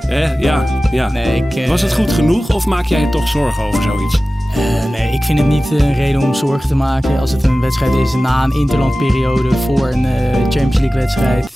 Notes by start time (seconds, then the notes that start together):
0.01 C2 E5, closed hi-hat, cabasa
0.27 cabasa
0.43 C2 G3 C4 E4 G4 C5 E5 G5, closed hi-hat, cabasa
0.67 G3 C4 E4 G4, closed hi-hat, cabasa
0.83 A#1, kick, cross-stick, closed hi-hat, cabasa
1.09 cabasa
1.25 C2 G3 C4 E4 G4 C5 E5, closed hi-hat, cabasa
1.50 G3 C4 E4 G4, closed hi-hat, cabasa
1.66 A#1 D5, closed hi-hat, cabasa
1.92 cabasa
2.08 A1 F3 A#3 D4 F4 A#4 D5, closed hi-hat, cabasa
2.33 F3 A#3 D4 F4, closed hi-hat, cabasa
2.50 A#1 A5, kick, cross-stick, closed hi-hat, cabasa
2.77 cabasa
2.90 F3 A#3 D4 F4 A#4 D5 A#5, closed hi-hat, cabasa
3.15 F3 A#3 D4 F4, closed hi-hat, cabasa
3.31 G1, closed hi-hat, cabasa
3.58 cabasa
3.72 A1 G3 A#3 D4 G4 A#4 D5 C6, cross-stick, closed hi-hat, cabasa
3.98 G3 A#3 D4 G4, closed hi-hat, cabasa
4.13 G1 A#5, kick, cross-stick, closed hi-hat, cabasa
4.40 cabasa
4.55 A1 G3 A#3 D4 G4 A#4 D5 A5, closed hi-hat, cabasa
4.80 G3 A#3 D4 G4, closed hi-hat, cabasa
4.96 A#1 G5, closed hi-hat, cabasa
5.22 cabasa
5.38 A1 G3 A#3 D4 G4 A#4 D5, closed hi-hat, cabasa
5.63 G3 A#3 D4 G4 A#5, closed hi-hat, cabasa
5.79 A#1 G5, kick, cross-stick, closed hi-hat, cabasa
6.06 cabasa
6.20 G3 A#3 D4 G4 A#4 D5 A5, closed hi-hat, cabasa
6.45 G3 A#3 D4 G4, closed hi-hat, cabasa
6.61 C2, closed hi-hat, cabasa
6.87 cabasa
7.03 C2 G3 C4 E4 G4 C5 E5 A#5, cross-stick, closed hi-hat, cabasa
7.26 G3 C4 E4 G4, closed hi-hat, cabasa
7.43 A#1, kick, cross-stick, closed hi-hat, cabasa
7.47 C6
7.70 cabasa
7.85 C2 G3 C4 E4 G4 C5 E5, closed hi-hat, cabasa
8.10 G3 C4 E4 G4, closed hi-hat, cabasa
8.27 A#1 D6, closed hi-hat, cabasa
8.52 cabasa
8.68 A1 F3 A#3 D4 F4 A#4 D5 F5 C6, closed hi-hat, cabasa
8.93 F3 A#3 D4 F4, closed hi-hat, cabasa
9.09 A#1, kick, snare, cabasa
9.36 snare, cabasa
9.50 F3 A#3 D4 F4 A#4 D5 F5 A#5, snare, cabasa
9.76 F3 A#3 D4 F4, snare, cabasa
9.92 G1 G5, crash, cabasa
10.18 cabasa
10.33 A1 G3 A#3 D4 G4 A#4 D5 G5, closed hi-hat, cabasa
10.58 G3 A#3 D4 G4, closed hi-hat, cabasa
10.75 G1 F5, kick, cross-stick, closed hi-hat, cabasa
11.00 D5 G5, cabasa
11.15 A1 G3 A#3 D4 G4 A#4 D5 G5, closed hi-hat, cabasa
11.41 G3 A#3 D4 G4, closed hi-hat, cabasa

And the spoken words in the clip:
Hè? Ja, ja. Nee, ik, eh, Was het goed genoeg of maak jij je toch zorgen over zoiets? eh, nee, ik vind het niet een reden om zorgen te maken. Als het een wedstrijd is na een interlandperiode voor een eh, Champions League wedstrijd.